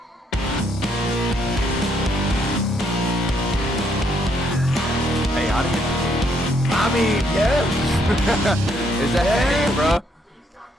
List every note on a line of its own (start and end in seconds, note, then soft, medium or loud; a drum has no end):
0.33 0.57 C1 loud
0.33 0.57 C2 medium
0.33 0.57 G2 loud
0.33 0.58 C3 loud
0.33 kick loud
0.33 open hi-hat medium
0.58 0.82 C1 medium
0.58 0.78 C2 medium
0.58 0.78 G2 medium
0.58 open hi-hat medium
0.82 1.29 A#1 medium
0.82 1.30 A#2 medium
0.82 1.30 F3 medium
0.82 1.31 A#3 medium
0.82 snare loud
0.82 open hi-hat medium
1.08 open hi-hat medium
1.31 1.55 A#1 loud
1.31 1.55 A#2 medium
1.31 1.56 F3 loud
1.31 1.56 A#3 loud
1.31 kick loud
1.31 open hi-hat medium
1.56 2.03 C1 medium
1.56 2.05 C2 medium
1.56 2.05 G2 loud
1.56 2.05 C3 medium
1.56 kick loud
1.56 open hi-hat medium
1.81 snare loud
1.81 open hi-hat medium
2.06 2.29 G1 medium
2.06 2.30 G2 medium
2.06 2.30 D3 medium
2.06 2.31 G3 medium
2.06 kick loud
2.06 open hi-hat medium
2.30 2.54 C1 loud
2.30 2.54 C2 loud
2.30 2.54 G2 loud
2.30 2.55 C3 loud
2.30 kick loud
2.30 open hi-hat medium
2.55 2.78 C1 medium
2.55 2.75 C2 medium
2.55 2.75 G2 medium
2.55 open hi-hat medium
2.79 3.26 A#1 loud
2.79 3.28 A#2 medium
2.79 3.28 F3 loud
2.79 3.29 A#3 loud
2.79 snare loud
2.79 open hi-hat medium
3.04 open hi-hat medium
3.29 3.52 A#1 loud
3.29 3.53 A#2 medium
3.29 3.53 F3 loud
3.29 3.53 A#3 loud
3.29 kick loud
3.29 open hi-hat medium
3.53 3.99 C1 loud
3.53 4.02 C2 loud
3.53 4.01 G2 medium
3.53 4.02 C3 loud
3.53 kick loud
3.53 open hi-hat medium
3.78 snare loud
3.78 open hi-hat medium
4.02 4.25 G1 loud
4.02 4.26 G2 medium
4.02 4.26 D3 medium
4.02 4.27 G3 loud
4.02 kick loud
4.02 open hi-hat medium
4.26 4.50 F1 loud
4.26 4.49 F2 loud
4.26 4.50 C3 loud
4.26 4.51 F3 loud
4.26 kick loud
4.26 open hi-hat medium
4.50 4.75 F1 medium
4.50 4.71 F2 medium
4.50 4.71 C3 medium
4.50 open hi-hat medium
4.75 5.22 D#1 medium
4.75 5.24 D#2 medium
4.75 5.23 A#2 medium
4.75 5.22 D#3 loud
4.75 snare loud
4.75 open hi-hat medium
5.00 open hi-hat medium
5.14 snare soft
5.23 5.48 D#2 medium
5.23 5.48 D#3 loud
5.23 5.48 A#3 loud
5.23 5.49 D#4 loud
5.23 kick loud
5.23 open hi-hat medium
5.49 5.72 F1 medium
5.49 5.73 F2 medium
5.49 5.73 C3 loud
5.49 5.74 F3 loud
5.49 kick medium
5.49 open hi-hat medium
5.73 6.21 D#1 loud
5.73 6.21 D#2 loud
5.73 6.22 A#2 loud
5.73 6.22 D#3 loud
5.73 snare loud
5.73 open hi-hat medium
5.98 open hi-hat medium
6.21 6.46 F1 medium
6.21 6.45 F2 loud
6.21 6.46 C3 loud
6.21 6.47 F3 loud
6.21 kick loud
6.21 open hi-hat medium
6.46 6.71 F1 medium
6.46 6.67 F2 medium
6.46 6.67 C3 medium
6.46 open hi-hat medium
6.71 7.18 D#1 medium
6.71 7.21 D#2 medium
6.71 7.20 A#2 medium
6.71 7.19 D#3 loud
6.71 snare loud
6.71 open hi-hat medium
6.96 open hi-hat medium
7.09 snare soft
7.20 7.44 D#2 loud
7.20 7.45 D#3 loud
7.20 7.45 A#3 loud
7.20 7.45 D#4 loud
7.20 kick loud
7.45 7.68 F1 medium
7.45 7.69 F2 medium
7.45 7.70 C3 medium
7.45 7.70 F3 medium
7.45 kick loud
7.70 8.16 D#1 loud
7.70 8.18 D#2 loud
7.70 8.19 A#2 loud
7.70 8.19 D#3 loud
7.70 snare medium
7.82 high tom medium
7.94 mid tom medium
8.06 floor tom medium
8.18 8.42 C1 medium
8.18 8.42 C2 loud
8.18 8.42 G2 loud
8.18 8.43 C3 loud
8.18 kick loud
8.18 open hi-hat medium
8.18 crash medium
8.43 8.67 C1 medium
8.43 8.63 C2 medium
8.43 8.64 G2 medium
8.43 open hi-hat medium
8.67 9.14 A#1 loud
8.67 9.17 A#2 medium
8.67 9.17 F3 medium
8.67 9.18 A#3 medium
8.67 snare loud
8.67 open hi-hat medium
8.92 open hi-hat medium
9.06 snare soft
9.17 9.40 A#1 medium
9.17 9.42 A#2 medium
9.17 9.42 F3 loud
9.17 9.42 A#3 loud
9.17 kick loud
9.17 open hi-hat medium
9.41 9.88 C1 medium
9.41 9.91 C2 medium
9.41 9.91 G2 loud
9.41 9.92 C3 loud
9.41 kick loud
9.41 open hi-hat medium
9.66 snare loud
9.66 open hi-hat medium
9.91 9.97 G1 medium
9.91 9.97 G2 medium
9.91 9.97 D3 medium
9.91 9.97 G3 loud
9.91 kick loud
9.91 open hi-hat medium